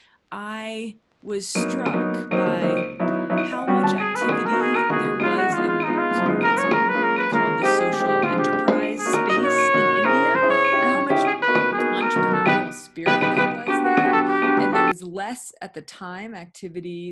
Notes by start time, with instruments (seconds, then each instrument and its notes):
1.55 upright bass G#1, grand piano F#3 A#3 B3 D#4, high conga, claves
1.71 high conga
1.85 high conga, claves
1.93 grand piano F#3 A#3 B3 D#4
2.01 upright bass G#1, high conga
2.16 high conga
2.31 grand piano F#3 A#3 C4 D#4, high conga, claves
2.46 upright bass C#2, high conga
2.61 grand piano F#3 A#3 C4 D#4, high conga
2.77 high conga, claves
2.92 high conga
2.99 grand piano F#3 B3 D#4 E4
3.08 high conga
3.22 upright bass D#2
3.30 grand piano F#3 B3 D#4 E4
3.38 high conga, claves
3.53 grand piano D#5, high conga
3.58 grand piano F#5
3.67 upright bass G#1, grand piano G3 B3 C#4 F#4 G5, high conga
3.83 grand piano A5, high conga
3.98 trumpet G#4, high conga, claves
4.14 trumpet B4, high conga
4.21 grand piano A#3 B3 D#4 F#4
4.29 trumpet G#4, high conga, claves
4.44 upright bass D#2, trumpet A#4, high conga
4.51 grand piano A#3 B3 D#4 F#4
4.59 trumpet G#4, high conga
4.74 trumpet A#4, high conga, claves
4.89 upright bass C#2, grand piano A#3 B3 D#4 F#4, trumpet G#4, high conga
5.05 high conga
5.19 grand piano G#3 B3 D#4 F4, trumpet F4, high conga, claves
5.35 trumpet F#4, high conga
5.50 trumpet F4, high conga
5.57 grand piano G#3 B3 D#4 F4
5.65 upright bass G#1, trumpet F4
5.80 trumpet D#4, high conga, claves
5.87 grand piano G#3 B3 D#4 F4
5.96 trumpet F4, high conga
6.10 upright bass F#1, high conga
6.26 grand piano G#3 B3 D#4 F4, high conga
6.41 trumpet A#4, high conga, claves
6.56 trumpet C#5, high conga
6.64 grand piano G#3 A#3 C#4 F4
6.71 trumpet A#4, high conga, claves
6.86 upright bass F#2, trumpet B4, high conga
6.94 grand piano G#3 A#3 C#4 F4
7.02 trumpet A#4, high conga
7.16 trumpet B4, high conga, claves
7.32 upright bass F2, grand piano G#3 A#3 C#4 F4, trumpet A#4, high conga
7.47 high conga
7.61 grand piano G#3 C4 D#4 G4, trumpet G4, high conga, claves
7.77 trumpet G#4, high conga
7.93 trumpet G4, high conga
7.99 grand piano G#3 C4 D#4 G4
8.07 upright bass A#1, trumpet G4
8.22 trumpet F4, high conga, claves
8.29 grand piano G#3 C4 D4 F4
8.38 trumpet G4, high conga
8.52 upright bass D#2, low conga
8.67 grand piano G#3 C4 D4 F4, low conga
8.83 high conga, claves
8.98 trumpet G#4, high conga
9.05 grand piano A#3 C#4 D#4 F#4
9.13 trumpet A#4, high conga, claves
9.28 upright bass A#1, trumpet D#5, high conga
9.35 grand piano A#3 C#4 D#4 F#4
9.44 trumpet C#5, high conga
9.59 high conga, claves
9.73 upright bass A#1, grand piano A#3 C#4 D#4 F#4, high conga
10.04 grand piano C4 C#4 E4 G#4, trumpet A#4, high conga, claves
10.19 high conga
10.35 trumpet C5, high conga
10.41 grand piano C4 C#4 E4 G#4
10.49 upright bass A1, trumpet C#5
10.65 high conga, claves
10.72 grand piano C#4 D#4 E4 G4
10.80 high conga
10.94 upright bass G#1, high conga
11.09 grand piano C#4 D#4 E4 G4, high conga
11.25 trumpet G#4, high conga, claves
11.40 trumpet B4, high conga
11.47 grand piano B3 D#4 F#4 A#4
11.55 high conga, claves
11.70 upright bass D#2, trumpet G#4, high conga
11.78 grand piano B3 D#4 F#4 A#4
11.86 high conga
12.01 trumpet A#4, high conga, claves
12.15 upright bass B1, grand piano B3 D#4 F#4 A#4, high conga
12.31 trumpet A4, high conga
12.46 upright bass B1, grand piano B3 D#4 G4, trumpet B4, high conga, claves
13.06 upright bass B1, grand piano B3 D#4 G4, trumpet B4, high conga, claves
13.21 upright bass B1, grand piano B3 D#4 G4, trumpet B4, high conga, claves
13.36 upright bass B1, grand piano B3 D#4 G4, trumpet B4, high conga, claves
13.66 grand piano B3 D4 F#4 G4, trumpet G4, high conga, claves
13.82 trumpet F#4, high conga
13.97 high conga, claves
14.04 grand piano B3 D4 F#4 G4
14.12 upright bass B1, trumpet A4, high conga
14.27 trumpet G4, high conga
14.42 grand piano B3 D4 F#4 G4, high conga, claves
14.57 upright bass A1, trumpet B4, high conga
14.72 grand piano B3 D4 F#4 G4, trumpet A4
14.88 high conga, claves